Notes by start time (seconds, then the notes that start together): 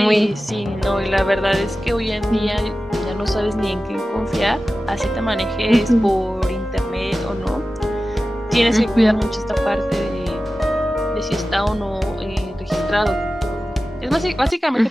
0.13 snare
0.31 high tom
0.49 mid tom
0.66 floor tom
0.81 F1 G3 G#3 C4 F4 C5, kick, closed hi-hat
1.17 A#3 A#4, kick, closed hi-hat
1.35 F1
1.53 F1, snare, closed hi-hat
1.88 F1, kick, closed hi-hat
2.06 snare
2.21 F1 G#3 G#4, kick, closed hi-hat
2.54 F1 A#3 A#4, kick, closed hi-hat
2.90 G1 G#3 G#4, snare, closed hi-hat
3.25 E1 G3 C4 G4, kick, closed hi-hat
3.29 E4
3.59 G3 G4
3.63 closed hi-hat
3.94 A#4, closed hi-hat
3.98 A#3
4.16 E1
4.33 E1, snare, closed hi-hat
4.68 E1 G3 C4 E4, kick, closed hi-hat
4.86 snare
5.00 E1 C4 C5, kick, closed hi-hat
5.34 E1 E4 E5
5.39 closed hi-hat
5.73 E1, snare, closed hi-hat
6.08 G1, closed hi-hat
6.42 G#1 C4 C5, kick, closed hi-hat
6.76 A#3 A#4, kick, closed hi-hat
6.96 G#1
7.12 G#1, snare, closed hi-hat
7.47 G#1 G#3 C4 D#4, kick, closed hi-hat
7.80 G#1 G#3 G#4, kick, closed hi-hat
8.15 G#1 A#3 A#4, kick, closed hi-hat
8.49 A#1 G#4, snare, closed hi-hat
8.54 G#3
8.84 F#1 G3 G4, closed hi-hat
9.20 G1 A#3 A#4, kick, closed hi-hat
9.53 C#5, kick, closed hi-hat
9.57 C#4
9.74 G1
9.92 G1, snare, closed hi-hat
10.26 G1 G3 A#3 D#4, kick, closed hi-hat
10.45 snare
10.60 G1 D#4 D#5, kick, closed hi-hat
10.95 G1 A#3 A#4, closed hi-hat
11.32 A#1, snare, closed hi-hat
11.67 E1, kick, closed hi-hat
12.02 F1 G3 G#3 F4, kick, closed hi-hat
12.37 kick, closed hi-hat
12.54 F1
12.70 F1 D#4 D#5, snare, closed hi-hat
13.05 F1 F4 F5, kick, closed hi-hat
13.41 F1 G3 G#3 F4, kick, closed hi-hat
13.76 F1, kick, closed hi-hat
14.11 G1, snare, closed hi-hat
14.45 E1 E5, kick, closed hi-hat